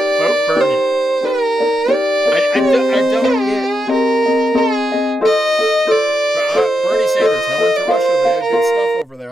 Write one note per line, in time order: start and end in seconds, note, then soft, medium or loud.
0.00 0.29 D#4 medium
0.00 0.28 G4 medium
0.00 0.28 A#4 medium
0.00 0.27 D5 medium
0.00 0.62 D5 loud
0.28 0.55 D#4 soft
0.28 0.56 A#4 medium
0.28 0.56 D5 medium
0.56 1.23 D#4 medium
0.56 1.22 G4 medium
0.56 1.23 A#4 medium
0.56 1.23 D5 medium
0.60 1.28 C5 loud
1.22 1.61 D#4 medium
1.22 1.61 G4 medium
1.22 1.60 A#4 medium
1.22 1.59 D5 medium
1.26 1.94 A#4 loud
1.60 1.87 D#4 soft
1.60 1.87 A#4 medium
1.60 1.88 D5 medium
1.88 2.27 D#4 medium
1.88 2.27 G4 medium
1.88 2.25 A#4 medium
1.88 2.25 D5 medium
1.93 2.60 D5 loud
2.26 2.55 D#4 soft
2.26 2.55 A#4 medium
2.26 2.55 D5 medium
2.55 2.93 C4 medium
2.55 2.94 G4 medium
2.55 2.92 G#4 medium
2.55 3.26 C5 loud
2.55 2.91 D#5 medium
2.93 3.20 C4 soft
2.93 3.22 G#4 medium
2.93 3.21 D#5 medium
3.22 3.87 C4 medium
3.22 3.64 G4 medium
3.22 3.89 D#5 medium
3.63 3.90 G#4 medium
3.87 4.27 C4 medium
3.87 4.26 G4 medium
3.87 4.25 G#4 medium
3.87 4.25 D#5 medium
3.91 4.60 A#4 loud
4.26 4.53 C4 soft
4.26 4.54 G#4 soft
4.26 4.54 D#5 medium
4.54 4.93 C4 medium
4.54 4.92 G#4 medium
4.54 5.09 G#4 loud
4.54 4.91 D#5 medium
4.92 5.21 C4 medium
4.92 5.22 G#4 medium
4.92 5.21 D#5 medium
5.21 5.60 F4 medium
5.21 5.59 A4 medium
5.21 5.59 C5 medium
5.21 5.58 D#5 medium
5.25 5.92 D#5 loud
5.59 5.86 F4 soft
5.59 5.87 A4 medium
5.59 5.88 D#5 medium
5.87 6.54 F4 medium
5.87 6.54 A4 medium
5.87 6.53 C5 medium
5.91 6.59 D5 loud
6.54 6.92 F4 medium
6.54 6.91 A4 medium
6.54 6.92 C5 medium
6.54 7.27 C5 loud
6.54 6.91 D#5 medium
6.92 7.19 F4 soft
6.92 7.20 A4 soft
6.92 7.20 D#5 medium
7.19 7.59 F4 medium
7.19 7.58 A4 loud
7.19 7.58 C5 medium
7.19 7.57 D#5 medium
7.25 7.78 D#5 loud
7.58 7.87 F4 medium
7.58 7.88 A4 medium
7.58 7.87 D#5 medium
7.76 7.92 D5 loud
7.87 8.25 F4 medium
7.87 8.24 A#4 medium
7.87 8.41 C5 loud
7.87 8.26 D5 medium
7.87 8.24 F5 medium
8.25 8.52 F4 soft
8.25 8.52 A#4 medium
8.25 8.52 F5 medium
8.42 9.02 A#4 loud
8.52 9.02 F4 medium
8.52 9.02 A#4 medium
8.52 9.02 D5 medium
8.52 9.02 F5 medium